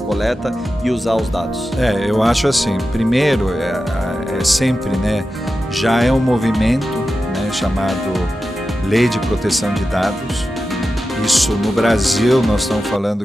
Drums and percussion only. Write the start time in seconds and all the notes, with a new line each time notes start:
0.12 kick, snare, closed hi-hat
0.26 closed hi-hat
0.53 closed hi-hat
0.65 kick, snare, closed hi-hat
0.79 closed hi-hat
1.07 closed hi-hat
1.19 kick, snare, closed hi-hat
1.33 closed hi-hat
1.60 closed hi-hat
1.72 kick, snare, closed hi-hat
1.87 closed hi-hat
2.13 closed hi-hat
2.26 kick, snare, closed hi-hat
2.40 closed hi-hat
2.67 closed hi-hat
2.79 kick, snare, closed hi-hat, shaker
2.94 closed hi-hat, shaker
3.07 shaker
3.21 closed hi-hat, shaker
3.33 kick, snare, closed hi-hat, shaker
3.47 closed hi-hat, shaker
3.60 shaker
3.75 closed hi-hat, shaker
3.87 kick, snare, closed hi-hat, shaker
4.01 closed hi-hat, shaker
4.14 shaker
4.28 closed hi-hat, shaker
4.40 kick, snare, closed hi-hat, shaker
4.55 closed hi-hat, shaker
4.67 shaker
4.81 closed hi-hat, shaker
4.94 kick, snare, closed hi-hat, shaker
5.08 closed hi-hat, shaker
5.21 shaker
5.35 closed hi-hat, shaker
5.47 kick, snare, closed hi-hat, shaker
5.62 closed hi-hat, shaker
5.74 shaker
5.89 closed hi-hat, shaker
6.01 kick, snare, closed hi-hat, shaker
6.15 closed hi-hat, shaker
6.28 shaker
6.42 closed hi-hat, shaker
6.54 kick, snare, closed hi-hat, shaker
6.69 closed hi-hat, shaker
6.81 snare, shaker
6.96 closed hi-hat, shaker
7.08 kick, snare, closed hi-hat, shaker
7.22 closed hi-hat, shaker
7.35 snare, open hi-hat, shaker
7.49 closed hi-hat, shaker
7.61 kick, snare, closed hi-hat, shaker
7.76 closed hi-hat, shaker
7.88 snare, open hi-hat, shaker
8.03 closed hi-hat, shaker
8.15 kick, snare, closed hi-hat, shaker
8.29 closed hi-hat, shaker
8.42 snare, open hi-hat, shaker
8.56 closed hi-hat, shaker
8.69 kick, snare, closed hi-hat, shaker
8.83 closed hi-hat, shaker
8.96 snare, open hi-hat, shaker
9.10 closed hi-hat, shaker
9.22 kick, snare, closed hi-hat, shaker
9.37 closed hi-hat, shaker
9.49 snare, open hi-hat, shaker
9.64 closed hi-hat, shaker
9.76 kick, snare, closed hi-hat, shaker
9.90 closed hi-hat, shaker
10.03 snare, open hi-hat, shaker
10.17 closed hi-hat, shaker
10.29 kick, snare, closed hi-hat, shaker
10.44 closed hi-hat, shaker
10.56 snare, open hi-hat, shaker
10.70 snare, closed hi-hat, shaker
10.83 kick, snare, closed hi-hat, shaker
10.97 snare, closed hi-hat, shaker
11.10 snare, open hi-hat, shaker
11.24 snare, closed hi-hat, shaker
11.37 kick, snare, closed hi-hat, shaker
11.51 snare, closed hi-hat, shaker
11.63 snare, open hi-hat, shaker
11.78 snare, closed hi-hat, shaker
11.90 kick, snare, closed hi-hat, shaker
12.04 snare, closed hi-hat, shaker
12.17 snare, open hi-hat, shaker
12.31 snare, closed hi-hat, shaker
12.43 kick, snare, closed hi-hat, shaker
12.58 snare, closed hi-hat, shaker
12.70 snare, open hi-hat, shaker
12.84 snare, closed hi-hat, shaker